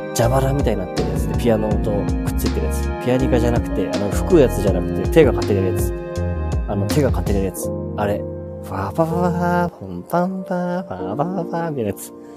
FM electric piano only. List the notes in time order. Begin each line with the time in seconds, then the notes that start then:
Already playing: D#3 G3 G#3 C4 G4
0.96 D#3 A3 B3 C#4 F#4
1.70 D#3 F3 G#3 A#3 F4
4.66 D#3 F3 C4 F4 G#4
7.63 F2 D#3 G#3 C5
9.11 F2 D#3 G#3 A#4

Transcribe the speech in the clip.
蛇腹みたいになってるやつで、ピアノとくっついてるやつ。ピアニカじゃなくて、あの、吹くやつじゃなくて、手が勝手にやるやつ。あの、手が勝手にやるやつ。あれ。ファーファファファー、フォンパンパー、ファーファファファーみたいなやつ。